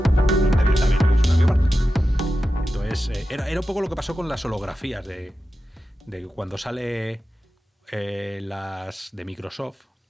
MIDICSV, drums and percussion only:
0, 0, Header, 1, 2, 480
1, 0, Start_track
1, 0, Key_signature, 1, "minor"
1, 0, Tempo, 476190
1, 50, Time_signature, 4, 2, 24, 8
1, 8612, End_track
2, 0, Start_track
2, 0, Title_t, "Drums"
2, 51, Note_on_c, 9, 36, 101
2, 152, Note_off_c, 9, 36, 0
2, 291, Note_on_c, 9, 46, 73
2, 392, Note_off_c, 9, 46, 0
2, 531, Note_on_c, 9, 36, 103
2, 632, Note_off_c, 9, 36, 0
2, 771, Note_on_c, 9, 46, 81
2, 872, Note_off_c, 9, 46, 0
2, 1011, Note_on_c, 9, 36, 105
2, 1112, Note_off_c, 9, 36, 0
2, 1251, Note_on_c, 9, 46, 76
2, 1352, Note_off_c, 9, 46, 0
2, 1491, Note_on_c, 9, 36, 112
2, 1592, Note_off_c, 9, 36, 0
2, 1731, Note_on_c, 9, 46, 71
2, 1831, Note_off_c, 9, 46, 0
2, 1971, Note_on_c, 9, 36, 101
2, 2072, Note_off_c, 9, 36, 0
2, 2211, Note_on_c, 9, 46, 68
2, 2311, Note_off_c, 9, 46, 0
2, 2451, Note_on_c, 9, 36, 95
2, 2552, Note_off_c, 9, 36, 0
2, 2691, Note_on_c, 9, 46, 73
2, 2791, Note_off_c, 9, 46, 0
2, 2931, Note_on_c, 9, 36, 103
2, 3032, Note_off_c, 9, 36, 0
2, 3171, Note_on_c, 9, 46, 71
2, 3272, Note_off_c, 9, 46, 0
2, 3411, Note_on_c, 9, 36, 104
2, 3512, Note_off_c, 9, 36, 0
2, 3651, Note_on_c, 9, 46, 69
2, 3752, Note_off_c, 9, 46, 0
2, 3891, Note_on_c, 9, 36, 97
2, 3992, Note_off_c, 9, 36, 0
2, 4131, Note_on_c, 9, 46, 70
2, 4232, Note_off_c, 9, 46, 0
2, 4371, Note_on_c, 9, 36, 96
2, 4472, Note_off_c, 9, 36, 0
2, 4611, Note_on_c, 9, 46, 73
2, 4712, Note_off_c, 9, 46, 0
2, 4851, Note_on_c, 9, 36, 95
2, 4952, Note_off_c, 9, 36, 0
2, 5091, Note_on_c, 9, 46, 69
2, 5192, Note_off_c, 9, 46, 0
2, 5331, Note_on_c, 9, 36, 103
2, 5432, Note_off_c, 9, 36, 0
2, 5571, Note_on_c, 9, 46, 70
2, 5672, Note_off_c, 9, 46, 0
2, 5811, Note_on_c, 9, 36, 100
2, 5912, Note_off_c, 9, 36, 0
2, 6051, Note_on_c, 9, 46, 69
2, 6152, Note_off_c, 9, 46, 0
2, 6291, Note_on_c, 9, 36, 99
2, 6392, Note_off_c, 9, 36, 0
2, 6531, Note_on_c, 9, 46, 71
2, 6632, Note_off_c, 9, 46, 0
2, 6771, Note_on_c, 9, 36, 103
2, 6872, Note_off_c, 9, 36, 0
2, 7011, Note_on_c, 9, 46, 73
2, 7112, Note_off_c, 9, 46, 0
2, 7251, Note_on_c, 9, 36, 101
2, 7352, Note_off_c, 9, 36, 0
2, 7491, Note_on_c, 9, 46, 71
2, 7592, Note_off_c, 9, 46, 0
2, 8612, End_track
0, 0, End_of_file